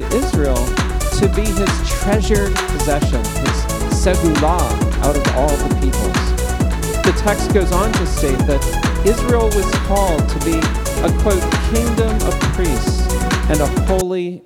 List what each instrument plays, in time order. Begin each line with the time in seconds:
0.11 analog synth bass A1, supersaw synth C#5, open hi-hat, shaker
0.22 analog synth bass A1, supersaw synth F#4, closed hi-hat, shaker
0.33 supersaw synth F#4, kick, closed hi-hat, shaker
0.44 analog synth bass F#1, supersaw synth F#4, closed hi-hat, shaker
0.56 analog synth bass F#1, supersaw synth C#5, open hi-hat, shaker
0.67 analog synth bass E1, supersaw synth F#4, closed hi-hat, shaker
0.78 supersaw synth F#4, kick, clap, closed hi-hat, shaker
0.89 analog synth bass F#1, supersaw synth F#4, closed hi-hat
1.00 analog synth bass F#1, supersaw synth D5, open hi-hat, shaker
1.12 analog synth bass F#1, supersaw synth F#4, closed hi-hat, shaker
1.23 supersaw synth E5, kick, closed hi-hat, shaker
1.34 analog synth bass E1, supersaw synth E4, clap, closed hi-hat, shaker
1.45 analog synth bass E1, supersaw synth E4, open hi-hat, shaker
1.56 analog synth bass E1, supersaw synth E5, closed hi-hat, shaker
1.67 supersaw synth E4, kick, clap, closed hi-hat, shaker
1.79 analog synth bass E1, supersaw synth E4, closed hi-hat, shaker
1.90 analog synth bass E1, supersaw synth C#5, open hi-hat, shaker
2.01 analog synth bass E1, supersaw synth F#4, closed hi-hat, shaker
2.12 supersaw synth F#4, kick, closed hi-hat, shaker
2.24 analog synth bass F#1, supersaw synth F#4, closed hi-hat, shaker
2.35 analog synth bass F#1, supersaw synth B4, kick, open hi-hat, shaker
2.46 analog synth bass F#1, supersaw synth F#4, closed hi-hat, shaker
2.57 supersaw synth F#4, clap, closed hi-hat, shaker
2.68 analog synth bass F#1, supersaw synth F#4, closed hi-hat, shaker
2.79 analog synth bass F#1, supersaw synth A4, open hi-hat, shaker
2.91 analog synth bass F#1, supersaw synth F#4, closed hi-hat, shaker
3.02 analog synth pad C#3 E3 A3 E4, supersaw synth E5, kick, closed hi-hat, shaker
3.13 analog synth bass A1, analog synth pad C#3 E3 A3 E4, supersaw synth A4, clap, closed hi-hat
3.24 analog synth bass A1, supersaw synth A4, open hi-hat, shaker
3.36 analog synth bass A1, supersaw synth E5, closed hi-hat, shaker
3.47 analog synth pad C#3 E3 A3 E4, supersaw synth A4, kick, clap, closed hi-hat, shaker
3.58 analog synth bass A1, supersaw synth A4, closed hi-hat, shaker
3.69 analog synth bass A1, analog synth pad C#3 E3 A3 E4, supersaw synth C#5, open hi-hat, shaker
3.80 analog synth bass A1, supersaw synth G#4, closed hi-hat, shaker
3.91 analog synth pad C#3 E3 G#3 E4, supersaw synth G#4, kick, closed hi-hat, shaker
4.03 analog synth bass C#2, supersaw synth G#4, closed hi-hat, shaker
4.14 analog synth bass C#2, analog synth pad C#3 E3 G#3 E4, supersaw synth C#5, open hi-hat, shaker
4.25 analog synth bass B1, supersaw synth G#4, closed hi-hat, shaker
4.36 supersaw synth G#4, kick, clap, closed hi-hat, shaker
4.48 analog synth bass C#2, supersaw synth G#4, closed hi-hat
4.59 analog synth bass C#2, analog synth pad C#3 E3 G#3 E4, supersaw synth D5, open hi-hat, shaker
4.70 analog synth bass C#2, supersaw synth G#4, closed hi-hat, shaker
4.81 analog synth pad C#3 F#3 A3 F#4, supersaw synth C#5, kick, closed hi-hat, shaker
4.92 analog synth bass F#1, analog synth pad C#3 F#3 A3 F#4, supersaw synth F#4, clap, closed hi-hat
5.03 analog synth bass F#1, supersaw synth F#4, open hi-hat, shaker
5.15 analog synth bass F#1, supersaw synth C#5, closed hi-hat, shaker
5.26 analog synth pad C#3 F#3 A3 F#4, supersaw synth F#4, kick, clap, closed hi-hat, shaker
5.37 analog synth bass F#1, supersaw synth F#4, closed hi-hat, shaker
5.48 analog synth bass F#1, analog synth pad C#3 F#3 A3 F#4, supersaw synth A4, open hi-hat, shaker
5.59 analog synth bass F#1, supersaw synth F#4, closed hi-hat, shaker
5.71 analog synth pad D3 F#3 B3 F#4, supersaw synth F#4, kick, closed hi-hat, shaker
5.82 analog synth bass B1, supersaw synth F#4, closed hi-hat, shaker
5.93 analog synth bass B1, analog synth pad D3 F#3 B3 F#4, supersaw synth B4, open hi-hat, shaker
6.04 analog synth bass A1, supersaw synth F#4, closed hi-hat, shaker
6.15 supersaw synth F#4, kick, clap, closed hi-hat, shaker
6.27 analog synth bass B1, supersaw synth F#4, closed hi-hat
6.38 analog synth bass B1, analog synth pad D3 F#3 B3 F#4, supersaw synth B4, open hi-hat, shaker
6.49 analog synth bass B1, supersaw synth F#4, closed hi-hat, shaker
6.60 analog synth pad C#3 E3 A3 E4, supersaw synth E5, kick, closed hi-hat, shaker
6.71 analog synth bass A1, analog synth pad C#3 E3 A3 E4, supersaw synth A4, clap, closed hi-hat
6.83 analog synth bass A1, supersaw synth A4, open hi-hat, shaker
6.94 analog synth bass A1, supersaw synth E5, closed hi-hat, shaker
7.05 analog synth pad C#3 E3 A3 E4, supersaw synth A4, kick, clap, closed hi-hat, shaker
7.16 analog synth bass A1, supersaw synth A4, closed hi-hat, shaker
7.27 analog synth bass A1, analog synth pad C#3 E3 A3 E4, supersaw synth C#5, open hi-hat, shaker
7.38 analog synth bass A1, supersaw synth F#4, closed hi-hat, shaker
7.50 analog synth pad C#3 F#3 A3 F#4, supersaw synth F#4, kick, closed hi-hat, shaker
7.61 analog synth bass F#1, supersaw synth F#4, closed hi-hat, shaker
7.72 analog synth bass F#1, analog synth pad C#3 F#3 A3 F#4, supersaw synth C#5, open hi-hat, shaker
7.83 analog synth bass E1, supersaw synth F#4, closed hi-hat, shaker
7.94 supersaw synth F#4, kick, clap, closed hi-hat, shaker
8.06 analog synth bass F#1, supersaw synth F#4, closed hi-hat
8.17 analog synth bass F#1, analog synth pad C#3 F#3 A3 F#4, supersaw synth D5, open hi-hat, shaker
8.28 analog synth bass F#1, supersaw synth F#4, closed hi-hat, shaker
8.39 analog synth pad B2 E3 G#3 E4, supersaw synth G#5, kick, closed hi-hat, shaker
8.50 analog synth bass E1, analog synth pad B2 E3 G#3 E4, supersaw synth B4, clap, closed hi-hat, shaker
8.62 analog synth bass E1, supersaw synth B4, open hi-hat, shaker
8.73 analog synth bass E1, supersaw synth G#5, closed hi-hat, shaker
8.84 analog synth pad B2 E3 G#3 E4, supersaw synth B4, kick, clap, closed hi-hat, shaker
8.95 analog synth bass E1, supersaw synth B4, closed hi-hat, shaker
9.06 analog synth bass E1, analog synth pad B2 E3 G#3 E4, supersaw synth E5, open hi-hat, shaker
9.18 analog synth bass E1, supersaw synth C#5, closed hi-hat, shaker
9.29 analog synth pad C#3 F#3 A3 F#4, supersaw synth C#5, kick, closed hi-hat, shaker
9.40 analog synth bass F#1, supersaw synth C#5, closed hi-hat, shaker
9.51 analog synth bass F#1, analog synth pad C#3 F#3 A3 F#4, supersaw synth G#5, open hi-hat, shaker
9.62 analog synth bass E1, supersaw synth C#5, closed hi-hat, shaker
9.73 supersaw synth C#5, kick, clap, closed hi-hat, shaker
9.85 analog synth bass F#1, supersaw synth C#5, closed hi-hat
9.96 analog synth bass F#1, analog synth pad C#3 F#3 A3 F#4, supersaw synth B5, open hi-hat, shaker
10.07 analog synth bass F#1, supersaw synth C#5, closed hi-hat, shaker
10.18 analog synth pad C#3 E3 A3 E4, supersaw synth E5, kick, closed hi-hat, shaker
10.29 analog synth bass A1, analog synth pad C#3 E3 A3 E4, supersaw synth A4, clap, closed hi-hat
10.41 analog synth bass A1, supersaw synth A4, open hi-hat, shaker
10.52 analog synth bass A1, supersaw synth E5, closed hi-hat, shaker
10.63 analog synth pad C#3 E3 A3 E4, supersaw synth A4, kick, clap, closed hi-hat, shaker
10.74 analog synth bass A1, supersaw synth A4, closed hi-hat, shaker
10.85 analog synth bass A1, analog synth pad C#3 E3 A3 E4, supersaw synth C#5, open hi-hat, shaker
10.97 analog synth bass A1, supersaw synth G#4, closed hi-hat, shaker
11.08 analog synth pad C#3 E3 G#3 E4, supersaw synth G#4, kick, closed hi-hat, shaker
11.19 analog synth bass C#2, supersaw synth G#4, closed hi-hat, shaker
11.30 analog synth bass C#2, analog synth pad C#3 E3 G#3 E4, supersaw synth C#5, open hi-hat, shaker
11.41 analog synth bass B1, supersaw synth G#4, closed hi-hat, shaker
11.53 supersaw synth G#4, kick, clap, closed hi-hat, shaker
11.64 analog synth bass C#2, supersaw synth G#4, closed hi-hat
11.75 analog synth bass C#2, analog synth pad C#3 E3 G#3 E4, supersaw synth D5, open hi-hat, shaker
11.86 analog synth bass C#2, supersaw synth G#4, closed hi-hat, shaker
11.97 analog synth pad C#3 F#3 A3 F#4, supersaw synth C#5, kick, closed hi-hat, shaker
12.09 analog synth bass F#1, analog synth pad C#3 F#3 A3 F#4, supersaw synth F#4, clap, closed hi-hat
12.20 analog synth bass F#1, supersaw synth F#4, open hi-hat, shaker
12.31 analog synth bass F#1, supersaw synth C#5, closed hi-hat, shaker
12.42 analog synth pad C#3 F#3 A3 F#4, supersaw synth F#4, kick, clap, closed hi-hat, shaker
12.54 analog synth bass F#1, supersaw synth F#4, closed hi-hat, shaker
12.65 analog synth bass F#1, analog synth pad C#3 F#3 A3 F#4, supersaw synth A4, open hi-hat, shaker
12.76 analog synth bass F#1, supersaw synth F#4, closed hi-hat, shaker
12.87 analog synth pad D3 F#3 B3 F#4, supersaw synth F#4, kick, closed hi-hat, shaker
12.98 analog synth bass B1, supersaw synth F#4, closed hi-hat, shaker
13.09 analog synth bass B1, analog synth pad D3 F#3 B3 F#4, supersaw synth B4, open hi-hat, shaker
13.21 analog synth bass A1, supersaw synth F#4, closed hi-hat, shaker
13.32 supersaw synth F#4, kick, clap, closed hi-hat, shaker
13.43 analog synth bass B1, supersaw synth F#4, closed hi-hat
13.54 analog synth bass B1, analog synth pad D3 F#3 B3 F#4, supersaw synth B4, open hi-hat, shaker
13.65 analog synth bass B1, supersaw synth F#4, closed hi-hat, shaker
13.76 analog synth pad C#3 E3 A3 E4, supersaw synth E5, kick, closed hi-hat, shaker
13.88 analog synth bass A1, analog synth pad C#3 E3 A3 E4, supersaw synth A4, clap, closed hi-hat